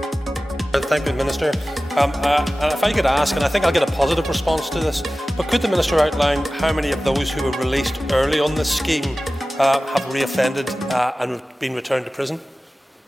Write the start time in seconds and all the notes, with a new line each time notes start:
Already playing: C#4 G#4 F#5
0.03 C#4, closed hi-hat, high woodblock, low woodblock, maracas
0.12 kick, closed hi-hat, maracas
0.26 C#2 B3 C#4 G#4 C#5, closed hi-hat, maracas
0.35 kick, cross-stick, closed hi-hat, low woodblock, maracas
0.49 C#2 C#4, maracas
0.59 kick, snare, closed hi-hat, high woodblock, maracas
0.73 C#2, closed hi-hat, maracas
0.83 C#4, cross-stick, closed hi-hat, maracas
0.96 G#1, closed hi-hat, maracas
1.06 B3, kick, closed hi-hat, low woodblock, maracas
1.20 B1, closed hi-hat, high woodblock, maracas
1.29 C#2 C#4, cross-stick, closed hi-hat, maracas
1.44 maracas
1.53 kick, snare, closed hi-hat, maracas
1.67 C#4, low woodblock, maracas
1.77 D#2, cross-stick, closed hi-hat, high woodblock, maracas
1.90 B3, closed hi-hat, low woodblock, maracas
2.00 kick, closed hi-hat, maracas
2.14 C#2 C#4, closed hi-hat, maracas
2.23 cross-stick, closed hi-hat, low woodblock, maracas
2.37 C#2, closed hi-hat, high woodblock, maracas
2.46 C#4, kick, snare, closed hi-hat, maracas
2.60 C#2, closed hi-hat, maracas
2.70 B3, cross-stick, closed hi-hat, maracas
2.83 G#1, closed hi-hat, low conga, maracas
2.94 C#4, kick, closed hi-hat, high woodblock, maracas
3.08 C#2, closed hi-hat, maracas
3.17 C#4, cross-stick, closed hi-hat, low conga, maracas
3.31 G#1 D#4, low conga, maracas
3.40 kick, snare, closed hi-hat, maracas
3.54 C#4, high woodblock, low woodblock, maracas
3.64 E2 C#4 G#4 C#5, cross-stick, closed hi-hat, maracas
3.77 C#5, closed hi-hat, low woodblock, maracas
3.88 C#4, kick, closed hi-hat, maracas
4.01 C#2 C#4 G#4 C#5, closed hi-hat, high woodblock, maracas
4.11 kick, cross-stick, closed hi-hat, low woodblock, maracas
4.25 C#2 C#5, maracas
4.34 kick, snare, closed hi-hat, maracas
4.48 C#2 B3, closed hi-hat, maracas
4.57 cross-stick, closed hi-hat, high woodblock, maracas
4.71 G#1 C#4, closed hi-hat, maracas
4.81 kick, closed hi-hat, low woodblock, maracas
4.95 B1, closed hi-hat, maracas
5.05 C#2 C#5, cross-stick, closed hi-hat, maracas
5.19 high woodblock, maracas
5.28 B3, kick, snare, closed hi-hat, maracas
5.42 low woodblock, maracas
5.52 D#2 C#4, cross-stick, closed hi-hat, maracas
5.65 closed hi-hat, low woodblock, maracas
5.75 kick, closed hi-hat, high woodblock, maracas
5.89 C#2 C#4 G#4 C#5, closed hi-hat, maracas
5.98 cross-stick, closed hi-hat, low woodblock, maracas
6.12 C#2 B3, closed hi-hat, maracas
6.22 kick, snare, closed hi-hat, maracas
6.35 C#2 C#4, closed hi-hat, high woodblock, maracas
6.45 cross-stick, closed hi-hat, maracas
6.59 G#1, closed hi-hat, low conga, maracas
6.69 C#5, kick, closed hi-hat, maracas
6.82 C#2, closed hi-hat, maracas
6.92 B3, cross-stick, closed hi-hat, low conga, high woodblock, maracas
7.06 G#1, low conga, maracas
7.15 C#4, kick, snare, closed hi-hat, maracas
7.29 G#1, low woodblock, maracas
7.39 C#2 C#4 G#4 C#5, cross-stick, closed hi-hat, maracas
7.53 C#5, closed hi-hat, high woodblock, low woodblock, maracas
7.61 kick, closed hi-hat, maracas
7.76 C#2 B3 C#4 G#4 C#5, closed hi-hat, maracas
7.86 kick, cross-stick, closed hi-hat, low woodblock, maracas
8.00 C#2 C#4, maracas
8.09 kick, snare, closed hi-hat, high woodblock, maracas
8.23 C#2, closed hi-hat, maracas
8.33 C#5, cross-stick, closed hi-hat, maracas
8.47 G#1, closed hi-hat, maracas
8.56 B3, kick, closed hi-hat, low woodblock, maracas
8.70 B1, closed hi-hat, high woodblock, maracas
8.79 C#2 C#4, cross-stick, closed hi-hat, maracas
8.94 maracas
9.03 kick, snare, closed hi-hat, maracas
9.17 C#5, low woodblock, maracas
9.26 D#2, cross-stick, closed hi-hat, high woodblock, maracas
9.41 B3, closed hi-hat, low woodblock, maracas
9.50 closed hi-hat, maracas
9.64 C#4 G#4 C#5, closed hi-hat, maracas
9.73 cross-stick, closed hi-hat, low woodblock, maracas
9.87 high woodblock, maracas
9.97 C#5, snare, closed hi-hat, maracas
10.10 closed hi-hat, maracas
10.20 B3, cross-stick, closed hi-hat, maracas
10.34 closed hi-hat, low conga, maracas
10.44 C#4, closed hi-hat, high woodblock, maracas
10.57 closed hi-hat, maracas
10.67 G#3 C#4 G#4 C#5, cross-stick, closed hi-hat, low conga, maracas
10.81 C#4 G#4 C#5, closed hi-hat, low conga, maracas
10.90 C#4, snare, closed hi-hat, maracas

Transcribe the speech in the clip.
Thank you, Minister. Um, uh, if I could ask, and I think I'll get a positive response to this, but could the Minister outline how many of those who were released early on this scheme uh, have reoffended uh, and been returned to prison?